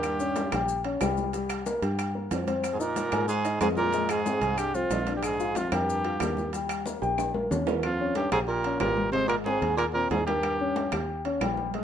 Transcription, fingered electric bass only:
Already playing: D#2
0.53 A#1
1.01 C2
1.82 G2
2.31 F2
3.13 G#2
3.61 F2
4.41 C2
4.90 A#1
5.72 F2
6.21 D#2
7.02 A#1
7.51 D#2
8.32 A#1
8.81 G#1
9.62 D#2
10.11 D#2
10.93 D#2
11.41 A#1

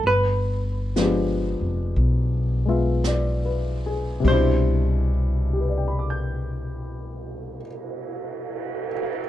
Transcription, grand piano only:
0.96 F3 G#3 B3 D4
1.01 G4
2.66 G#3 B3 F4 E5
3.06 D5
3.45 B4
3.86 G#4
4.20 C3 G3
4.26 B2 D4
4.32 E4
5.53 G4
5.60 B4
5.69 D5
5.78 G5
5.88 B5
5.99 D6
6.10 G6

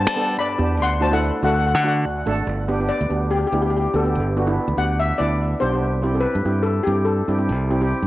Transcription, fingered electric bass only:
0.07 G3
0.38 G2
0.59 E2
0.80 D2
1.43 D2
1.75 D3
2.05 D2
2.26 G#1
2.46 G1
3.01 D2
3.10 D2
3.52 D2
3.94 D2
4.15 G1
4.68 D2
4.77 D2
5.20 D2
5.62 B1
5.82 C2
6.35 G2
6.45 G2
6.87 G2
7.28 G2
7.49 C2
8.02 G2

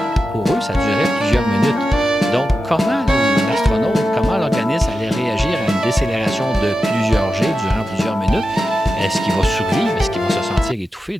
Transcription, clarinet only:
Already playing: E4
0.76 C#4
1.20 D4
1.36 A#3
1.78 C#4
1.93 D4
3.07 C#4
3.58 A#3
3.65 A3
9.44 A4
9.72 G4
9.86 A4
10.01 G4
10.15 F4
10.57 E4

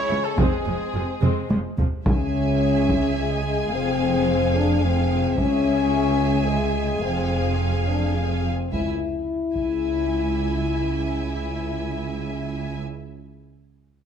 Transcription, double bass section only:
0.10 C#2
0.39 F1
0.66 F1
0.95 F1
1.22 F1
1.50 F1
1.78 F1
2.06 C#2
3.72 F1
5.38 C#2
7.04 F1
8.72 C#2
9.55 C#2

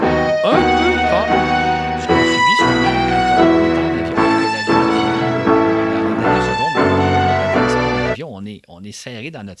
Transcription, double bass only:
0.02 D#2
0.53 D#2
1.31 D#2
2.08 E2
2.60 B1
3.38 E2
4.16 A1
4.68 E1
5.46 A1
5.99 A1
6.25 B1
6.77 F#1
7.55 B1

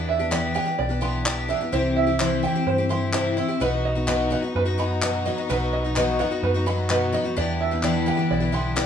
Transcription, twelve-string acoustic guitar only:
Already playing: E3 B3 D4 G4
0.19 B3 D4 G4
0.31 E3 B3 D4 G4
0.54 E3 B3 D4 G4
0.66 B3 D4 G4
0.89 B3 D4 G4
1.01 E3 B3 D4 G4
1.25 E3 B3 D4 G4
1.48 E3 B3 D4 G4
1.61 B3 D4 G4
1.72 C3 E3 C4 E4 G4
2.07 C4 E4 G4
2.20 C3 E3 C4 E4 G4
2.43 E3 C4 E4 G4
2.55 C4 E4 G4
2.78 C4 E4 G4
2.89 E3 C4 E4 G4
3.13 C3 E3 C4 E4 G4
3.37 E3 C4 E4 G4
3.49 C4 E4 G4
3.60 B2 F#3 B3 D#4 F#4
3.95 B3 D#4 F#4
4.07 B2 F#3 B3 D#4 F#4
4.30 F#3 B3 D#4 F#4
4.42 B3 D#4 F#4
4.65 B3 D#4 F#4
4.78 F#3 B3 D#4 F#4
5.01 B2 F#3 B3 D#4 F#4
5.26 F#3 B3 D#4 F#4
5.38 B3 D#4 F#4
5.49 B2 F#3 B3 D#4 F#4
5.84 B3 D#4 F#4
5.96 B2 F#3 B3 D#4 F#4
6.19 F#3 B3 D#4 F#4
6.31 B3 D#4 F#4
6.54 B3 D#4 F#4
6.66 F#3 B3 D#4 F#4
6.89 B2 F#3 B3 D#4 F#4
7.12 F#3 B3 D#4 F#4
7.25 B3 D#4 F#4
7.36 E3 B3 D4 G4
7.71 B3 D4 G4
7.83 E3 B3 D4 G4
8.06 E3 B3 D4 G4
8.17 B3 D4 G4
8.40 B3 D4 G4
8.52 E3 B3 D4 G4
8.76 E3 B3 D4 G4

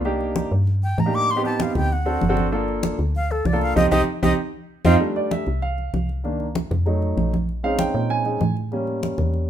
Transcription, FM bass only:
Already playing: C2
0.52 G2
0.98 A2
1.75 D2
2.22 G1
2.99 D2
3.45 C2
3.76 C2
3.92 C2
4.23 C2
4.85 F2
5.47 C2
5.94 C2
6.71 F2
7.17 A#1
7.94 A#2
8.41 A2
9.18 E2

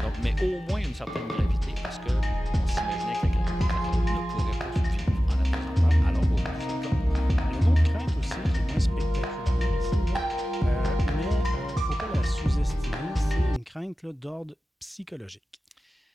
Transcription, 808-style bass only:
0.23 G1
1.39 F1
2.08 G#1
2.31 D#1
3.23 F1
3.93 G#1
5.08 C2
5.77 D#2
6.00 A#1
6.92 C2
7.61 D#2
8.77 G1
9.46 A#1
9.70 F1
10.62 G1
11.31 A#1
12.46 D#1
13.15 G1
13.38 A#1

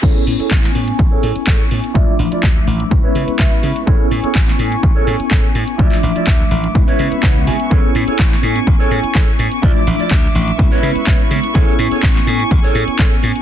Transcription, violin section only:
0.03 G#5 C#6
1.95 E5 D6
2.91 B4 C#6
3.87 G#5
5.79 E5 D6
6.75 B4 E5 C#6
7.71 G#5
9.63 E5 D6
10.59 B4 C#6
11.55 G#5

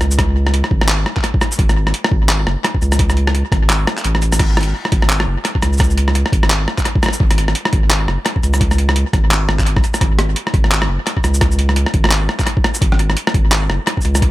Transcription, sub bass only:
0.01 C#2
0.71 G#1
1.59 G#1
2.12 G#1
2.47 F#1
2.82 C#2
3.52 G#1
4.05 A1
4.39 G#1
4.92 G#1
5.27 F#1
5.63 C#2
6.33 G#1
7.20 G#1
7.73 G#1
8.08 F#1
8.43 C#2
9.13 G#1
9.48 G#1
10.01 G#1
10.54 G#1
10.89 F#1
11.24 C#2
11.94 G#1
12.82 G#1
13.34 G#1
13.69 F#1
14.05 C#2

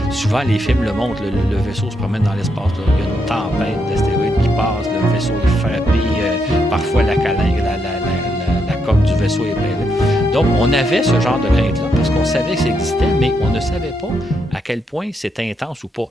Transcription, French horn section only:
1.34 G#4 D#5
2.66 C#4
2.86 D#4
3.52 F4
3.73 G4
4.38 F4
4.79 D#4
5.21 C#4
5.65 C#4
5.85 D#4
6.49 F4
6.70 G4
7.36 F4
8.69 C#4
8.90 D#4
9.57 F4
9.78 G4
10.42 F4
10.86 D#4
11.28 C#4
11.73 C#4
11.95 D#4
12.57 F4
12.78 G4
13.44 F4

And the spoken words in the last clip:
souvent les films le montrent, le, vaisseau se promène dans l'espace, il y a une tempête d'astéroïdes qui passe, le vaisseau est frappé, euh, parfois la, la, coque du vaisseau est... Donc, on avait ce genre de crainte-là parce qu'on savait que ça existait, mais on ne savait pas à quel point c'était intense ou pas.